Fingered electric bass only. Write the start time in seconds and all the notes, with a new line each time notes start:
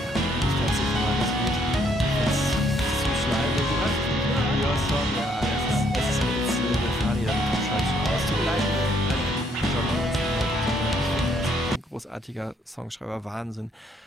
0.16 E1
0.42 F#1
0.68 C#1
1.21 B1
1.46 E1
1.74 C#1
2.00 C#1
2.26 F#1
2.52 C#1
2.79 C#1
3.06 E1
3.58 G#1
3.85 E1
4.38 C#1
4.64 F#1
4.90 C#1
5.16 muted fingered electric bass stroke
5.41 E1
5.68 C#1
5.95 C#1
6.21 B1
6.74 E1
7.01 C#1
7.26 C#1
7.53 B1
7.79 F#1
8.06 C#1
8.32 G#1
8.58 G1
9.10 E1
9.61 F#1
9.88 E1
10.14 E1
10.41 D1
10.92 F#1
11.18 E1
11.44 E1
11.69 D1